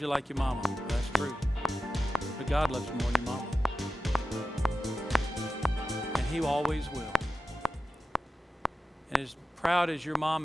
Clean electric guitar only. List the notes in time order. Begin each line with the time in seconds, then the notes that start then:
0.36 G4 A4 A#4 F5
1.03 muted clean electric guitar stroke
1.15 G4 A4 A#4 D5
1.55 G4 A4 A#4 F5
1.94 G4 A4 A#4 F5
2.21 muted clean electric guitar stroke
2.47 G4 A4 A#4 F5
3.14 muted clean electric guitar stroke
3.26 G4 A4 A#4 G5
3.66 G4 A4 A#4 F5
4.05 G4 A4 A#4 C5
4.32 G4 A4 C5 D#5
5.24 muted clean electric guitar stroke
5.37 G4 A4 C5 D#5
5.77 G4 A4 C5 D#5
6.15 G4 A4 C5 F5
6.42 F4 A4 C5 D5
7.35 muted clean electric guitar stroke
7.48 F4 A4 C5 F5
7.88 F4 A4 C5 D5
8.27 F4 A4 C5 D5
8.53 muted clean electric guitar stroke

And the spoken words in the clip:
you like your mama. Well, that's true. But God loves you more than your mama. And He always will. And as proud as your mom